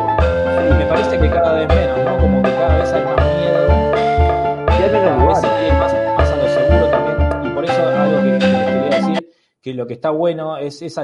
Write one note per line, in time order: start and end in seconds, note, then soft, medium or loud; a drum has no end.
0.00 0.16 A2 medium
0.00 0.19 E4 medium
0.07 0.21 E4 soft
0.07 0.18 A4 soft
0.07 0.20 A5 soft
0.07 bombo rim soft
0.18 1.66 F2 medium
0.18 0.44 A4 medium
0.18 0.45 C5 medium
0.18 0.91 C5 medium
0.18 0.45 F5 medium
0.18 bombo rim medium
0.18 bombo low medium
0.32 bombo rim soft
0.44 0.69 C4 medium
0.44 0.58 A4 medium
0.44 0.57 C5 medium
0.44 0.56 F5 medium
0.44 bombo rim soft
0.57 0.69 C5 soft
0.57 0.70 F5 soft
0.57 bombo rim medium
0.70 0.94 C3 medium
0.70 0.93 A4 medium
0.70 0.94 C5 medium
0.70 0.94 F5 medium
0.70 bombo low medium
0.94 1.19 C4 medium
0.94 1.07 A4 medium
0.94 1.06 C5 medium
0.94 1.48 C5 medium
0.94 1.06 F5 medium
0.94 bombo rim medium
1.07 1.20 C5 soft
1.07 1.20 F5 soft
1.20 1.44 A3 soft
1.20 1.43 A4 soft
1.20 1.44 C5 medium
1.20 1.45 F5 medium
1.20 bombo low medium
1.32 bombo rim medium
1.45 1.69 C4 medium
1.45 1.57 A4 soft
1.45 1.57 C5 medium
1.45 1.56 F5 medium
1.58 1.69 C5 soft
1.58 1.70 F5 soft
1.69 3.16 C3 medium
1.69 1.95 E4 medium
1.69 1.95 G4 medium
1.69 1.95 C5 medium
1.69 2.41 C5 medium
1.69 1.94 E5 medium
1.69 1.95 G5 medium
1.69 bombo rim medium
1.69 bombo low medium
1.95 2.07 E4 medium
1.95 2.20 G4 medium
1.95 2.07 C5 medium
1.95 2.07 E5 medium
1.95 2.06 G5 medium
2.07 2.18 E4 soft
2.07 2.18 C5 soft
2.07 2.19 G5 medium
2.07 bombo rim medium
2.18 2.45 G3 medium
2.18 2.44 E4 medium
2.18 2.44 C5 medium
2.18 2.43 E5 medium
2.18 2.44 G5 medium
2.18 bombo low medium
2.32 bombo rim soft
2.44 2.57 E4 medium
2.44 2.70 G4 soft
2.44 3.15 C5 medium
2.44 2.56 C5 medium
2.44 2.57 E5 soft
2.44 2.55 G5 medium
2.44 bombo rim medium
2.56 2.68 E4 soft
2.56 2.69 C5 soft
2.56 2.69 G5 soft
2.56 bombo rim soft
2.68 2.93 E4 medium
2.68 2.94 E4 soft
2.68 2.94 G4 medium
2.68 2.94 C5 medium
2.68 2.93 E5 medium
2.68 2.94 G5 medium
2.68 bombo low medium
2.80 bombo rim medium
2.93 3.07 E4 medium
2.93 3.19 G4 medium
2.93 3.06 C5 medium
2.93 3.07 E5 medium
2.93 3.06 G5 medium
2.93 bombo rim soft
3.06 3.19 E4 soft
3.06 3.19 C5 soft
3.06 3.19 G5 medium
3.06 bombo rim soft
3.18 4.66 D3 medium
3.18 3.44 A4 medium
3.18 3.97 D5 loud
3.18 3.44 D5 medium
3.18 3.45 F5 medium
3.18 bombo rim medium
3.18 bombo low medium
3.45 3.57 A4 medium
3.45 3.69 A4 medium
3.45 3.57 D5 medium
3.45 3.55 F5 medium
3.55 3.69 D5 soft
3.55 3.69 F5 medium
3.55 bombo rim medium
3.68 3.95 A3 medium
3.68 3.93 A4 medium
3.68 3.93 D5 medium
3.68 3.94 F5 medium
3.68 bombo low medium
3.81 bombo rim soft
3.93 4.07 A4 medium
3.93 4.19 A4 medium
3.93 4.07 D5 medium
3.93 4.05 F5 medium
3.93 4.51 F5 loud
3.93 bombo rim medium
4.05 4.19 D5 soft
4.05 4.19 F5 medium
4.05 bombo rim soft
4.18 4.44 F4 medium
4.18 4.43 A4 medium
4.18 4.44 D5 medium
4.18 4.44 F5 medium
4.18 bombo low medium
4.29 bombo rim medium
4.43 4.57 A4 medium
4.43 4.69 A4 medium
4.43 4.57 D5 medium
4.43 4.56 F5 medium
4.43 bombo rim soft
4.55 4.69 F5 medium
4.55 bombo rim soft
4.59 4.69 D5 soft
4.68 6.15 A2 medium
4.68 4.93 E4 medium
4.68 4.94 A4 medium
4.68 4.94 C#5 medium
4.68 5.15 C#5 medium
4.68 4.92 E5 medium
4.68 4.94 A5 medium
4.68 bombo rim medium
4.68 bombo low medium
4.93 5.18 E4 medium
4.93 5.06 E4 medium
4.93 5.05 A4 medium
4.93 5.06 E5 medium
4.93 5.05 A5 medium
5.06 5.18 E4 soft
5.06 5.18 A4 soft
5.06 5.19 A5 medium
5.06 bombo rim medium
5.18 5.43 E3 medium
5.18 5.44 E4 medium
5.18 5.44 A4 medium
5.18 5.43 E5 medium
5.18 5.44 A5 medium
5.18 bombo low medium
5.32 bombo rim soft
5.43 5.68 E4 medium
5.43 5.57 E4 soft
5.43 5.56 A4 medium
5.43 6.20 C#5 medium
5.43 5.57 E5 soft
5.43 5.55 A5 medium
5.43 bombo rim medium
5.56 5.69 E4 soft
5.56 5.69 A4 soft
5.56 5.69 A5 medium
5.56 bombo rim soft
5.69 5.93 C#4 medium
5.69 5.93 E4 medium
5.69 5.94 A4 medium
5.69 5.94 C#5 medium
5.69 5.93 E5 medium
5.69 5.94 A5 medium
5.69 bombo low medium
5.82 bombo rim medium
5.92 6.17 E4 medium
5.92 6.07 E4 medium
5.92 6.07 A4 medium
5.92 6.06 E5 soft
5.92 6.06 A5 medium
5.92 bombo rim soft
6.07 6.19 E4 soft
6.07 6.18 A4 soft
6.07 6.19 A5 soft
6.17 7.64 D3 medium
6.17 6.43 A4 medium
6.17 7.43 D5 loud
6.17 6.44 D5 medium
6.17 6.44 F5 medium
6.17 bombo rim medium
6.17 bombo low medium
6.31 bombo rim soft
6.43 6.68 F4 medium
6.43 6.57 A4 medium
6.43 6.57 D5 medium
6.43 6.56 F5 medium
6.56 6.69 D5 soft
6.56 6.69 F5 medium
6.56 bombo rim medium
6.68 6.94 A3 medium
6.68 6.93 A4 medium
6.68 6.93 D5 medium
6.68 6.93 F5 medium
6.68 bombo low medium
6.93 7.19 F4 medium
6.93 7.06 A4 medium
6.93 7.06 D5 medium
6.93 7.05 F5 medium
6.93 bombo rim medium
7.06 7.19 D5 soft
7.06 7.19 F5 medium
7.06 bombo rim soft
7.18 7.43 D4 soft
7.18 7.43 A4 medium
7.18 7.44 D5 medium
7.18 7.44 F5 medium
7.18 bombo rim soft
7.18 bombo low medium
7.31 bombo rim medium
7.44 7.68 F4 medium
7.44 7.56 A4 medium
7.44 7.57 D5 medium
7.44 7.56 F5 medium
7.56 7.69 D5 soft
7.56 7.69 F5 medium
7.56 bombo rim soft
7.67 8.17 C3 medium
7.67 7.93 E4 medium
7.67 7.94 G4 medium
7.67 8.39 C5 medium
7.67 7.93 C5 medium
7.67 7.92 E5 medium
7.67 7.93 G5 medium
7.93 8.16 G3 soft
7.93 8.18 C4 soft
7.93 8.05 E4 medium
7.93 8.18 E4 medium
7.93 8.05 C5 medium
7.93 8.06 E5 medium
7.93 8.04 G5 medium
8.06 8.17 E4 soft
8.06 8.17 C5 soft
8.06 8.18 G5 soft
8.17 8.58 G3 medium
8.17 8.58 C4 soft
8.17 8.42 E4 medium
8.17 8.59 E4 medium
8.17 8.42 C5 medium
8.17 8.41 E5 medium
8.17 8.42 G5 medium
8.40 8.91 G2 medium
8.40 8.55 E4 medium
8.40 8.88 C5 medium
8.40 8.54 C5 medium
8.40 8.55 E5 medium
8.40 8.53 G5 medium
8.54 8.66 E4 soft
8.54 8.66 C5 soft
8.54 8.66 G5 soft
8.66 8.91 G3 soft
8.66 8.92 C4 soft
8.66 8.91 E4 medium
8.66 8.92 E4 soft
8.66 8.92 G4 medium
8.66 8.92 C5 medium
8.66 8.91 E5 medium
8.66 8.92 G5 medium
8.91 9.13 G3 soft
8.91 9.13 C4 soft
8.91 9.04 E4 medium
8.91 9.13 E4 medium
8.91 9.03 C5 medium
8.91 8.97 E5 loud
8.91 9.05 E5 medium
8.91 9.02 G5 medium
9.03 9.16 E4 soft
9.03 9.17 C5 soft
9.03 9.17 G5 soft
9.15 9.19 F5 loud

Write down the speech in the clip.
Y me parece que cada vez menos, ¿no? Como que cada vez hay más miedo y hay menos lugares. se quiere ir más, más a lo seguro también. Y por eso algo que, les quería decir, que lo que está bueno es esa